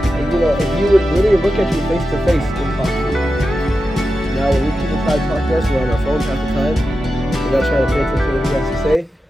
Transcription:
Already playing: G3 D4 E4 G4 D5 E5
0.03 E1 E2 B2 E3 G3 D4 E4 A5, kick, closed hi-hat
0.31 E1 D4
0.59 E1 E3 G3 D4 E4, snare, closed hi-hat
0.87 B1 G3
1.14 E1 E2 B2 E3 G3 D4, kick, closed hi-hat
1.18 D4 E4
1.44 E1 G3
1.72 E1 D4, snare, closed hi-hat
2.00 E1 G3
2.27 F#1 F#2 C#3 E3 A3 C#4 F#4 C#5, kick, closed hi-hat
2.56 F#1 C#4
2.83 F#1 E3 A3 C#4 F#4, snare, closed hi-hat
2.87 F#4 A4
3.12 C#2 A3 B4
3.39 F#1 F#2 C#3 E3 A3 C#4 F#4 A4, kick, closed hi-hat
3.67 F#1 E3 A3 C#4 F#4, kick
3.96 F#1 C#4 A4, snare, closed hi-hat
4.24 F#1 A3
4.51 F#1 F#2 C#3 E3 A3 F#5, kick, closed hi-hat
4.56 C#4 F#4
4.80 F#1 C#4
5.08 F#1 F#4, snare, closed hi-hat
5.35 C#2 A3
5.64 F#1 F#2 C#3 E3 A3 C#4 F#4, kick, closed hi-hat
5.91 F#1 E3 A3 C#4 F#4, kick
6.20 F#1 C#4, snare, closed hi-hat
6.48 F#1 A3
6.76 E1 E2 B2 E3 G3 D4 E4 G4 D5 E5 B5, kick, closed hi-hat
7.04 E1 D4
7.32 E1 E3 G3 D4 E4 G4, snare, closed hi-hat
7.60 B1 G3 B4
7.87 E1 E2 B2 E3 G3 D4 E4, kick, closed hi-hat
7.92 A4
8.16 E1 G3 D4 E4, kick
8.20 G4
8.44 E1 D4, snare, closed hi-hat
8.72 E1 G3

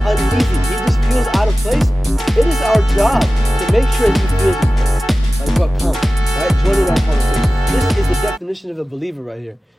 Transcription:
Already playing: F#1 C#4 F#4 A4
0.17 A1, snare, closed hi-hat, open hi-hat
0.31 F#2, closed hi-hat
0.40 kick, snare, closed hi-hat
0.54 closed hi-hat
0.64 closed hi-hat, open hi-hat
0.78 closed hi-hat
0.87 F#1, kick, closed hi-hat
1.01 snare
1.11 closed hi-hat, open hi-hat
1.25 C#4 F#4 A4, closed hi-hat
1.34 kick, snare, closed hi-hat
1.48 snare
1.57 closed hi-hat, open hi-hat
1.71 F#1, snare, closed hi-hat
1.81 kick, closed hi-hat
2.04 A1, closed hi-hat, open hi-hat
2.18 C#4 F#4 A4, snare, closed hi-hat
2.27 kick, snare, closed hi-hat
2.42 closed hi-hat
2.51 closed hi-hat, open hi-hat
2.65 closed hi-hat
2.75 kick, closed hi-hat
2.89 A1, snare, closed hi-hat
2.98 closed hi-hat, open hi-hat
3.12 F#1 C#4 F#4 A4, closed hi-hat
3.21 F#1, kick, snare, closed hi-hat
3.35 snare
3.45 closed hi-hat, open hi-hat
3.59 snare, closed hi-hat
3.68 kick, closed hi-hat
3.82 closed hi-hat
3.92 snare, closed hi-hat, open hi-hat
4.06 A1, closed hi-hat
4.15 kick, snare, closed hi-hat
4.29 F#2, closed hi-hat
4.39 closed hi-hat, open hi-hat
4.53 closed hi-hat
4.62 F#1, kick, closed hi-hat
4.76 snare
4.86 closed hi-hat, open hi-hat
5.00 C#4 F#4 A4, closed hi-hat
5.09 kick, snare, closed hi-hat
5.23 snare
5.33 closed hi-hat, open hi-hat
5.46 F#1, snare, closed hi-hat
5.56 kick, closed hi-hat
5.79 A1, closed hi-hat, open hi-hat
5.93 C#4 F#4 A4, snare, closed hi-hat
6.03 kick, snare, closed hi-hat
6.17 closed hi-hat
6.26 closed hi-hat, open hi-hat
6.40 closed hi-hat
6.50 kick, closed hi-hat
6.64 A1, snare
6.73 closed hi-hat, open hi-hat
6.87 F#1 C#4 F#4 A4, closed hi-hat
6.96 F#1, kick, snare, closed hi-hat
7.10 snare
7.20 closed hi-hat, open hi-hat
7.34 F#1, snare, closed hi-hat
7.44 kick, closed hi-hat
7.67 A1, snare, closed hi-hat, open hi-hat
7.80 F#2, closed hi-hat
7.90 kick, snare, closed hi-hat
8.04 closed hi-hat
8.14 closed hi-hat, open hi-hat
8.28 closed hi-hat

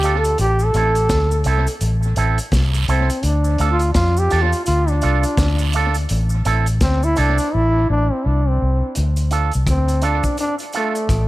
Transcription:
Already playing: D2 G4
0.03 D4 F4 A4, closed hi-hat, cabasa
0.17 A4
0.24 closed hi-hat, cabasa
0.38 A1 G4, closed hi-hat, cabasa
0.59 cabasa
0.65 A4
0.74 A1 C4 E4 A4, closed hi-hat, cabasa
0.95 closed hi-hat, cabasa
1.09 D2, kick, snare, closed hi-hat, cabasa
1.31 cabasa
1.44 C2 C4 E4 A4, closed hi-hat, cabasa
1.67 closed hi-hat, cabasa
1.81 A1, closed hi-hat, cabasa
2.03 cabasa
2.16 A1 C4 E4 A4, closed hi-hat, cabasa
2.38 closed hi-hat, cabasa
2.52 C2, kick, snare, closed hi-hat, cabasa, long guiro
2.74 muted clean electric guitar stroke, cabasa
2.88 C2 C4 E4 A4, closed hi-hat, cabasa
3.10 closed hi-hat, cabasa
3.23 D2 D4, closed hi-hat, cabasa
3.44 cabasa
3.58 D2 D4 F4 A4, closed hi-hat, cabasa
3.72 F4
3.79 closed hi-hat, cabasa
3.94 F2 F4, kick, snare, closed hi-hat, cabasa
4.17 G4, cabasa
4.30 E2 D4 F4 A4, closed hi-hat, cabasa
4.42 F4
4.53 closed hi-hat, cabasa
4.65 D2 F4, closed hi-hat, cabasa
4.88 D4, cabasa
5.02 C2 D4 F4 A4, closed hi-hat, cabasa
5.23 closed hi-hat, cabasa
5.37 D2, kick, snare, closed hi-hat, cabasa, long guiro
5.59 muted clean electric guitar stroke, cabasa
5.73 D4 F4 A4, closed hi-hat, cabasa
5.94 closed hi-hat, cabasa
6.09 A1, closed hi-hat, cabasa
6.30 cabasa
6.45 A1 C4 E4 A4, closed hi-hat, cabasa
6.66 closed hi-hat, cabasa
6.81 D2 C4, kick, snare, closed hi-hat, cabasa
7.03 E4, cabasa
7.16 C2 C4 D4 E4 A4, closed hi-hat, cabasa
7.38 closed hi-hat, cabasa
7.54 A1 E4
7.90 A1 D4
8.12 C4
8.26 C2 D4
8.49 C4
8.62 C2
8.95 D2, closed hi-hat, cabasa
9.16 closed hi-hat, cabasa
9.31 D4 F4 A4, closed hi-hat, cabasa
9.51 C2, closed hi-hat, cabasa
9.67 D2 C4, kick, cross-stick, closed hi-hat, cabasa
9.88 closed hi-hat, cabasa
10.02 D4 F4 A4, closed hi-hat, cabasa
10.23 kick, closed hi-hat, cabasa
10.37 D4, closed hi-hat, cabasa
10.59 closed hi-hat, cabasa
10.73 D4 F4 A4, closed hi-hat, cabasa
10.77 A3
10.95 closed hi-hat, cabasa
11.09 A1, kick, cross-stick, closed hi-hat, cabasa

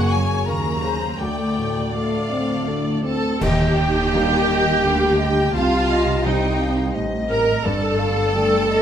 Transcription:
Already playing: F#1 F#2 C#3 A#3 G#4 C#5 F#5 C#6
0.11 C#5 G#5
0.48 D#2 A#3 G#4 A#4 A#5 C#6
0.84 G#4 C5
1.19 D2 A3 A4 D5 G5 D6
1.58 A2
1.93 A3 A4 F5 D6
2.30 C4 D5
2.68 D4 A4
3.03 A3 C4 A4 A5
3.41 D#2 D#3 A#3 G4 D#5 G5, concert bass drum, crash
3.77 D#5 G5
4.12 G3 A#4 D#5 F5
4.48 D#5
4.83 D2 D3 F5 G5
5.18 D#5 G5
5.53 C2 C3 C4 F4 F5 A5
5.89 D#5
6.24 G3 D#4 C5 D#5 G5
6.60 F5
6.95 A1 A2 D#5
7.29 A#4 A#5
7.64 G1 G2 D3 A3 A4 D5 A5
7.99 F5
8.35 D3 A3 A4 G5
8.69 D#5

